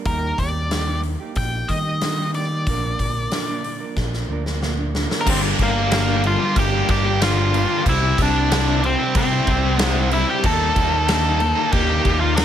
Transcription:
0.05 D#2 D#3 G3 A#3 D#4 G4 A#4, kick, open hi-hat
0.38 D#2 G3 A#3 D#4 G4 D5, kick, open hi-hat
0.71 D#3 G3 A#3 D#4 G4, snare, open hi-hat
0.87 A#3 D#4 G4
1.03 muted clean electric guitar stroke, open hi-hat
1.20 A#3 D#4 G4
1.35 A#1 G5, kick, open hi-hat
1.68 D#3 G3 A#3 D#4 G4 D#5, kick, open hi-hat
1.85 A#3 D#4 G4
2.01 D#3 G3 A#3 D#4 G4, snare, open hi-hat
2.18 A#3 D#4 G4
2.34 G3 A#3 D#4 D5, open hi-hat
2.38 G4
2.51 A#3 D#4 G4
2.67 A#1 A#2 D3 F3 A#3 D4 A#4, kick, open hi-hat
2.99 A#1 F3 A#3 D4 A#4, kick, open hi-hat
3.31 A#2 D3 F3 A#3 D4 A#4, snare, open hi-hat
3.48 F3 A#3 D4 A#4
3.64 muted clean electric guitar stroke, open hi-hat
3.80 F3 A#3 D4 A#4
3.96 A#1, kick, snare
4.14 snare
4.29 D2 F3 A#3 D4 A#4
4.46 F3 A#3 D4 A#4, snare
4.61 A#2 D3 F3 A#3 D4 A#4, snare
4.78 F3 A#3 D4 A#4
4.93 F3 A#3 D4 A#4, snare
5.09 F3 A#3 D4 A#4, snare
5.21 A#4
5.26 G1 G2 D3 G3 A#3 C4 D4 G4, kick, crash
5.30 C5
5.58 G1 G3 A#3 D4 G4, kick, crash
5.63 A#4
5.75 G3 A#3 D4
5.91 G2 D3 G3 A#3 D4 G4, snare, crash
6.07 G3 A#3 D4 G4
6.23 G2 D3 G3 A#3 D4 F4 F5, muted distorted electric guitar stroke, crash
6.39 G3 A#3 D4 G4, muted overdriven electric guitar stroke
6.56 G1 G2 D3 G3 G4 G5, kick, crash
6.72 G3 A#3 D4 G4
6.88 G1 D3 G3 A#3 D4 G4 G5, kick, crash
7.04 G3 A#3 D4 G4, muted overdriven electric guitar stroke
7.20 G2 D3 G3 A#3 D4 F4 G4 F5, snare, crash
7.36 G3 A#3 D4 G4
7.51 G2 D3 G3 A#3 D4 G4, crash
7.69 G3 A#3 D4
7.84 C2 C3 G3 C4 E4, kick, crash
7.89 E4 E5
8.18 C2 C3 G3 C4 D4 E4, kick, crash
8.22 D5
8.33 G3 C4 E4
8.50 C3 G3 C4 E4, snare, crash
8.66 G3 C4 E4
8.82 C3 G3 C4 E4 C5, muted distorted electric guitar stroke, crash
8.99 G3 C4 E4, muted overdriven electric guitar stroke
9.14 C3 G3 C4 C5, kick, crash
9.31 G3 C4 E4
9.47 C2 C3 G3 C4, kick, crash
9.51 E4
9.64 G3 C4 E4, muted overdriven electric guitar stroke
9.79 C3 G3 C4 E4 A#4, snare, crash
9.96 G3 C4 E4
10.11 C3 G3 C4 E4 E5, crash
10.27 G3 C4 E4 G4 G5
10.43 D#2 D#3 G3 A#3 D#4 A4 A5, kick, crash
10.76 D#2 D#3 G3 A#3 D#4, kick, crash
10.92 G3 A#3 D#4
11.08 D#3 G3 A#3 D#4, snare, crash
11.24 G3 A#3 D#4
11.40 D#3 G3 A#3 D#4, muted distorted electric guitar stroke, crash
11.55 G3 A#3 D#4, muted overdriven electric guitar stroke
11.72 D#2 D#3 A#3 D#4 G4 G5, kick, crash
11.88 G3 A#3 D#4
12.02 D#2 D#3 G3 A#3 D#4, kick, crash
12.20 G3 A#3 D#4 F4 F5, muted overdriven electric guitar stroke
12.35 D#3 G3 A#3 D#4 D#5, snare, crash
12.40 D#4

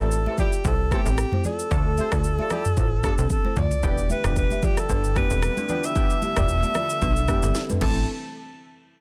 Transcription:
Already playing: A4
0.00 A1 E3 A3 C4 F4 A4 D5
0.11 shaker
0.26 E3 C4 G4 A4 E5, high conga
0.38 G3 E4 F4 G4 D5, kick, low conga, shaker
0.53 shaker
0.65 C2 E4 A4 C5, kick, shaker
0.91 E3 A3 B3 C4 G4 A4, kick, cross-stick, high conga, shaker
1.06 A1 C4 A4, shaker
1.18 cross-stick, shaker
1.32 E4 C5, mid tom, high conga
1.44 F4 A4 D5, high conga, low conga, shaker
1.59 shaker
1.71 D2 F3 A3 D4 A4, kick, low conga, shaker
1.97 C4 G4 A4 C5 E5, high conga, shaker
2.12 D2 F3 A3 D4 F4 A4 D5, kick, cross-stick, shaker
2.24 shaker
2.39 F3 D4 G4 A4 E5, high conga
2.50 G3 E4 F4 G4 D5, cross-stick, low conga, shaker
2.65 mid tom, shaker
2.77 A1 F4 C5, kick, shaker
3.03 F3 A3 B3 D4 G4 A4, kick, cross-stick, mid tom, high conga, shaker
3.18 C2 C4 A4, shaker
3.30 A4, kick, high tom, shaker
3.45 E4 C5, high conga
3.56 D2 F4 D5, mid tom, high conga, low conga, shaker
3.71 floor tom, shaker
3.83 E1 D3 E3 G3 B3 D4 E4 G4, kick, low conga, shaker
3.98 shaker
4.09 G4 B4 E5, high conga, shaker
4.24 E1 E3 B3 D4 F4 G4 D5, cross-stick, mid tom, shaker
4.36 B4, kick, shaker
4.50 G4 E5, high conga, shaker
4.62 F4 G4 D5, kick, low conga, shaker
4.77 A4, cross-stick, shaker
4.89 G1 D4 B4, kick, shaker
5.04 shaker
5.16 E3 B3 D4 G4 B4, kick, cross-stick, mid tom, high conga, shaker
5.30 E1 C4 A4, shaker
5.42 cross-stick, shaker
5.57 D4 B4, high conga, shaker
5.69 E3 B3 D4 F4 G4 D5, low conga, shaker
5.84 E5, shaker
5.95 E3 B3 D4 G4 A4, kick, low conga, shaker
6.10 shaker
6.22 G4 E5, high conga, shaker
6.37 E1 E3 B3 D4 F4 G4 D5, kick, cross-stick, mid tom, shaker
6.48 shaker
6.63 G4 E5, high conga, shaker
6.75 F4 D5, cross-stick, low conga, shaker
6.90 shaker
7.02 B1 D4 B4, kick, shaker
7.16 shaker
7.28 E3 B3 D4 G4, kick, cross-stick, mid tom, high conga, shaker
7.43 G1 C4 A4, shaker
7.55 snare, shaker
7.69 D4 B4, mid tom, high conga, shaker
7.81 A1 C3 E3 A3 C4 E4 A4 A5, kick, crash, high conga

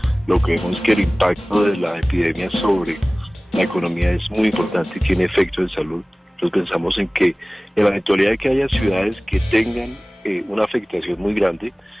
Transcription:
0.03 kick, closed hi-hat
0.36 kick, snare, closed hi-hat
0.56 snare
0.72 snare
0.89 snare
1.03 kick, closed hi-hat
1.36 snare, closed hi-hat
1.53 snare, closed hi-hat
1.86 closed hi-hat
2.03 kick, closed hi-hat
2.35 snare, closed hi-hat
2.52 snare, closed hi-hat
2.85 snare, closed hi-hat
3.02 kick, closed hi-hat
3.35 closed hi-hat
3.52 snare, closed hi-hat
3.85 closed hi-hat
4.02 kick, closed hi-hat
4.34 snare, closed hi-hat
4.52 snare, closed hi-hat
4.84 snare, closed hi-hat
5.01 kick, closed hi-hat, crash
8.73 kick, snare, closed hi-hat
9.12 closed hi-hat
9.33 kick, crash

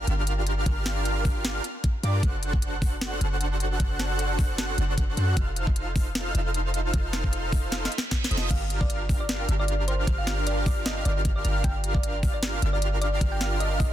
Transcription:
0.07 G1 D4 F4 G4 A#4 F5 F6, closed hi-hat
0.27 closed hi-hat
0.47 closed hi-hat
0.66 G1 D4 A#4, kick, closed hi-hat
0.86 snare, closed hi-hat
1.05 closed hi-hat
1.25 kick, open hi-hat
1.45 snare, closed hi-hat
1.64 closed hi-hat
1.84 kick, closed hi-hat
2.03 G2 D4 F4 G4 A#4 D5 D6, closed hi-hat
2.23 F#1 D4 F#4 A4 C5 F#5 F#6, kick, closed hi-hat
2.43 closed hi-hat
2.53 kick
2.62 closed hi-hat
2.82 kick, open hi-hat
3.01 snare, closed hi-hat
3.21 F#1 D4 F#4 A4 C5 F#5 F#6, closed hi-hat
3.41 closed hi-hat
3.60 closed hi-hat
3.80 F#1 D4 F#4 A4 C5 F#5 F#6, kick, closed hi-hat
4.00 snare, closed hi-hat
4.19 closed hi-hat
4.39 kick, open hi-hat
4.58 snare, closed hi-hat
4.78 F#1 D4 F#4 A4 C5 F#5 F#6, closed hi-hat
4.98 kick, closed hi-hat
5.17 F#2 D4 F#4 A4 C5 F#5 F#6, closed hi-hat
5.37 F1 D#4 F4 A4 C5 F5 F6, kick, closed hi-hat
5.56 closed hi-hat
5.67 kick
5.76 closed hi-hat
5.96 kick, open hi-hat
6.15 snare, closed hi-hat
6.35 F1 D#4 F4 A4 C5 F5 F6, closed hi-hat
6.54 closed hi-hat
6.74 closed hi-hat
6.94 F1 D#4 A4 F6, kick, closed hi-hat
7.13 snare, closed hi-hat
7.24 kick
7.33 closed hi-hat
7.52 kick, open hi-hat
7.72 snare, closed hi-hat, reverse cymbal
7.85 snare
7.92 closed hi-hat
7.98 snare
8.11 kick, snare, closed hi-hat
8.24 snare
8.31 F1 D#4 F4 A4 C5 D#5 D#6, closed hi-hat
8.37 snare
8.50 G1 D4 F4 G4 A#4 F5 F6, kick, closed hi-hat, crash
8.70 closed hi-hat
8.81 D5, kick
8.90 closed hi-hat
9.09 kick, open hi-hat
9.20 D5
9.29 snare, closed hi-hat
9.48 G1 D4 F4 G4 A#4 F5 F6, closed hi-hat
9.59 D5
9.68 closed hi-hat
9.88 C5, closed hi-hat
10.07 G1 D4 F4 G4 A#4 F5 F6, kick, closed hi-hat
10.18 F5
10.27 snare, closed hi-hat
10.47 D5, closed hi-hat
10.66 D5, kick, open hi-hat
10.86 D#5, snare, closed hi-hat
11.05 G1 D4 F4 G4 A#4 D5 F5 F6, closed hi-hat
11.25 kick, closed hi-hat
11.36 D5
11.45 G1 D4 F4 G4 A#4 F5 F6, closed hi-hat
11.64 G1 F4 G5 F6, kick, closed hi-hat
11.84 closed hi-hat
11.95 D5, kick
12.03 closed hi-hat
12.23 kick, open hi-hat
12.34 D5
12.43 snare, closed hi-hat
12.62 G1 D4 F4 G4 A#4 F5 F6, closed hi-hat
12.73 D5
12.82 closed hi-hat
13.01 D5, closed hi-hat
13.21 G1 D4 F4 G4 A#4 F6, kick, closed hi-hat
13.32 G5
13.41 snare, closed hi-hat
13.60 D#5, closed hi-hat
13.80 D#5, kick, open hi-hat

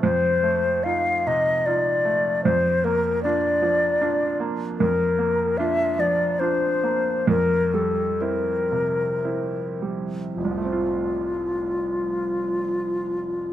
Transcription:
0.02 F2 C5
0.43 A3
0.84 D#4 F4 F5
1.27 C3 D#5
1.66 D#4 F4 D5
2.05 A3
2.44 F2 C5
2.84 A#3 A#4
3.23 D4 F4 D5
3.62 F3
4.01 D4 F4
4.40 A#3
4.79 F2 A#4
5.19 A#3
5.58 D4 F4 E5
5.99 F3 D5
6.39 D4 F4 C5
6.84 A#3
7.27 F2 A#4
7.74 G3 A4
8.21 C4 E4 A#4
8.72 C3
9.24 C4 E4
9.82 G3
10.35 F1 F4
10.44 C2
10.51 F3
10.58 A3
10.65 C4
10.72 F4

